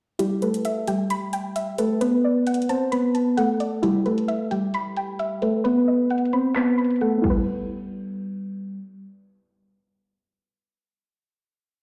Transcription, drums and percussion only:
0.19 closed hi-hat
0.42 closed hi-hat
0.54 closed hi-hat
0.65 closed hi-hat
0.88 closed hi-hat
1.10 closed hi-hat
1.33 closed hi-hat
1.56 closed hi-hat
1.78 closed hi-hat
2.01 closed hi-hat
2.47 closed hi-hat
2.54 closed hi-hat
2.62 closed hi-hat
2.69 closed hi-hat
2.92 closed hi-hat
3.15 closed hi-hat
3.38 closed hi-hat
3.60 closed hi-hat
3.83 closed hi-hat
4.06 closed hi-hat
4.18 closed hi-hat
4.28 closed hi-hat
4.51 closed hi-hat
4.74 closed hi-hat
4.97 closed hi-hat
5.19 closed hi-hat
5.42 closed hi-hat
5.65 closed hi-hat
6.10 closed hi-hat
6.18 closed hi-hat
6.25 closed hi-hat
6.33 closed hi-hat
6.56 clap, closed hi-hat
6.78 closed hi-hat
6.84 closed hi-hat
6.90 closed hi-hat
6.96 closed hi-hat
7.01 closed hi-hat
7.24 kick, crash

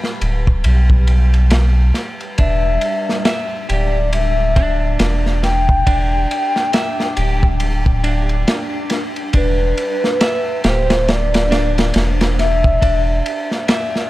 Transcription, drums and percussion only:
0.04 snare
0.21 ride
0.47 kick
0.64 ride
0.90 kick
1.07 ride
1.34 ride
1.50 snare, ride
1.94 snare, ride
2.20 ride
2.38 kick, ride
2.81 ride
3.09 snare
3.25 snare, ride
3.69 ride
4.13 ride
4.56 kick, ride
4.99 snare, ride
5.26 snare
5.43 snare, ride
5.69 kick
5.87 kick, ride
6.31 ride
6.56 snare
6.73 snare, ride
7.00 snare
7.17 ride
7.43 kick
7.60 ride
7.86 kick
8.04 ride
8.29 ride
8.48 snare, ride
8.90 snare, ride
9.16 ride
9.33 kick, ride
9.77 ride
10.04 snare
10.21 snare, ride
10.64 snare, ride
10.90 snare, ride
11.08 snare, ride
11.34 snare, ride
11.52 snare, ride
11.78 snare, ride
11.94 snare, ride
12.21 snare, ride
12.39 snare, ride
12.64 kick
12.82 kick, ride
13.26 ride
13.51 snare
13.68 snare, ride
13.96 snare

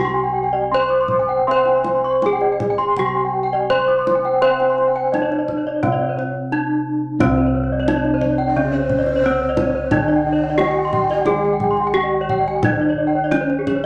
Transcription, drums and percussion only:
0.89 kendang slap
1.08 kendang slap, kendang low
1.65 kendang slap
1.84 kendang slap, kendang high
2.22 kendang slap, kendang high
2.41 kendang slap
2.60 kendang slap, kendang high, kendang low
2.79 kendang slap
2.96 kendang low
3.70 kendang low
3.88 kendang slap
4.07 kendang slap, kendang high
4.25 kendang slap
4.60 kendang slap
4.78 kendang slap
5.14 kendang slap, kendang high
5.32 kendang slap
5.48 kendang slap, kendang low
5.83 kendang high, kendang low
6.19 kendang slap
7.20 kendang high, kendang low
7.37 kendang slap
7.88 kendang high
8.05 kendang slap
8.21 kendang low
8.38 kendang slap
8.89 kendang low
9.06 kendang slap
9.57 kendang high, kendang low
9.91 kendang high, kendang low
10.09 kendang slap
10.59 kendang high
10.76 kendang slap
10.93 kendang low
11.10 kendang slap
11.26 kendang high
11.60 kendang low
11.77 kendang slap
12.29 kendang low
12.63 kendang high, kendang low
12.80 kendang slap
13.32 kendang high
13.50 kendang slap
13.67 kendang low

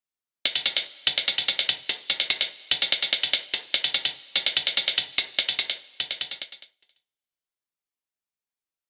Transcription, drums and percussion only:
0.45 closed hi-hat
0.55 closed hi-hat
0.66 closed hi-hat
0.77 closed hi-hat
1.07 closed hi-hat
1.18 closed hi-hat
1.28 closed hi-hat
1.38 closed hi-hat
1.48 closed hi-hat
1.59 closed hi-hat
1.69 closed hi-hat
1.89 closed hi-hat
2.10 closed hi-hat
2.20 closed hi-hat
2.30 closed hi-hat
2.41 closed hi-hat
2.71 closed hi-hat
2.82 closed hi-hat
2.92 closed hi-hat
3.02 closed hi-hat
3.13 closed hi-hat
3.23 closed hi-hat
3.33 closed hi-hat
3.54 closed hi-hat
3.74 closed hi-hat
3.84 closed hi-hat
3.94 closed hi-hat
4.05 closed hi-hat
4.36 closed hi-hat
4.46 closed hi-hat
4.57 closed hi-hat
4.67 closed hi-hat
4.77 closed hi-hat
4.88 closed hi-hat
4.98 closed hi-hat
5.18 closed hi-hat
5.39 closed hi-hat
5.49 closed hi-hat
5.59 closed hi-hat
5.70 closed hi-hat
6.00 closed hi-hat
6.11 closed hi-hat
6.21 closed hi-hat
6.31 closed hi-hat
6.42 closed hi-hat
6.52 closed hi-hat
6.62 closed hi-hat
6.82 closed hi-hat
6.89 closed hi-hat
6.96 closed hi-hat

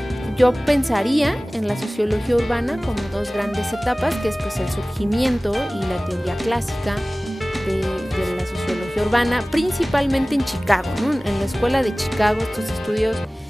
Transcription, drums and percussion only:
0.10 kick, closed hi-hat
0.39 kick, closed hi-hat
0.55 closed hi-hat
0.67 snare, closed hi-hat
0.83 closed hi-hat
0.95 closed hi-hat
1.12 closed hi-hat
1.25 kick, closed hi-hat
1.53 closed hi-hat
1.69 closed hi-hat
1.82 snare, closed hi-hat
2.11 kick, closed hi-hat
2.25 snare, closed hi-hat
2.38 kick, closed hi-hat
2.68 closed hi-hat
2.83 kick, closed hi-hat
2.97 snare, clap, closed hi-hat
3.12 closed hi-hat
3.25 closed hi-hat
3.42 closed hi-hat
3.54 closed hi-hat
3.82 kick, closed hi-hat
3.98 closed hi-hat
4.11 snare, clap, closed hi-hat
4.40 kick, closed hi-hat
4.55 snare, closed hi-hat
4.67 kick, closed hi-hat
4.83 closed hi-hat
4.96 kick, closed hi-hat
5.12 closed hi-hat
5.25 snare, clap, closed hi-hat
5.41 closed hi-hat
5.53 clap, closed hi-hat
5.70 closed hi-hat
5.82 kick, closed hi-hat
5.98 closed hi-hat
6.11 closed hi-hat
6.27 closed hi-hat
6.38 snare, clap, closed hi-hat
6.55 closed hi-hat
6.68 kick, open hi-hat
6.84 snare, closed hi-hat
6.97 kick, closed hi-hat, crash
7.13 closed hi-hat
7.26 closed hi-hat
7.42 closed hi-hat
7.54 snare, clap, closed hi-hat
7.70 closed hi-hat
7.82 kick, clap, closed hi-hat
7.98 closed hi-hat
8.11 kick, closed hi-hat
8.27 closed hi-hat
8.39 kick, closed hi-hat
8.55 closed hi-hat
8.68 snare, clap, closed hi-hat
8.83 closed hi-hat
8.98 open hi-hat
9.12 snare, closed hi-hat
9.25 closed hi-hat
9.41 closed hi-hat
9.54 closed hi-hat
9.69 closed hi-hat
9.83 snare, clap, closed hi-hat
9.98 closed hi-hat
10.10 kick, closed hi-hat
10.27 closed hi-hat
10.40 kick, closed hi-hat
10.55 closed hi-hat
10.68 kick, closed hi-hat
10.84 closed hi-hat
10.96 snare, clap, closed hi-hat
11.12 closed hi-hat
11.27 open hi-hat
11.41 snare, closed hi-hat
11.54 kick, closed hi-hat
11.70 closed hi-hat
11.83 closed hi-hat
11.98 closed hi-hat
12.12 snare, clap, closed hi-hat
12.27 closed hi-hat
12.40 kick, clap, closed hi-hat
12.56 closed hi-hat
12.68 kick, closed hi-hat
12.84 closed hi-hat
12.97 kick, closed hi-hat
13.13 closed hi-hat

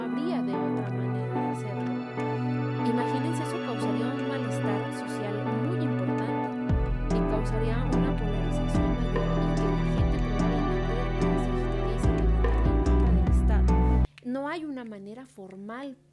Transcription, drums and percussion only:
6.69 kick
7.10 closed hi-hat, low conga
7.93 closed hi-hat, low conga
8.75 kick, closed hi-hat, low conga
9.16 cross-stick
9.57 closed hi-hat
9.98 kick
10.39 closed hi-hat, low conga
11.22 closed hi-hat, low conga
12.03 kick, closed hi-hat
12.44 cross-stick
12.65 kick
12.86 closed hi-hat
13.07 low conga
13.27 kick
13.68 closed hi-hat, low conga

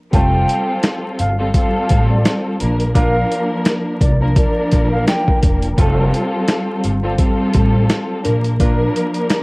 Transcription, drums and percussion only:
0.13 kick, closed hi-hat
0.49 closed hi-hat
0.83 snare, closed hi-hat
1.19 closed hi-hat
1.54 kick, closed hi-hat
1.89 kick, closed hi-hat
2.25 snare, closed hi-hat
2.60 closed hi-hat
2.80 closed hi-hat
2.95 kick, closed hi-hat
3.32 closed hi-hat
3.65 snare, closed hi-hat
4.01 kick, closed hi-hat
4.36 kick, closed hi-hat
4.71 kick, closed hi-hat
5.07 snare, closed hi-hat
5.28 kick
5.43 kick, closed hi-hat
5.62 closed hi-hat
5.78 kick, closed hi-hat
6.14 closed hi-hat
6.48 snare, closed hi-hat
6.84 closed hi-hat
7.18 kick, closed hi-hat
7.54 kick, closed hi-hat
7.90 snare, closed hi-hat
8.25 closed hi-hat
8.44 closed hi-hat
8.60 kick, closed hi-hat
8.96 closed hi-hat
9.14 closed hi-hat
9.30 snare, closed hi-hat

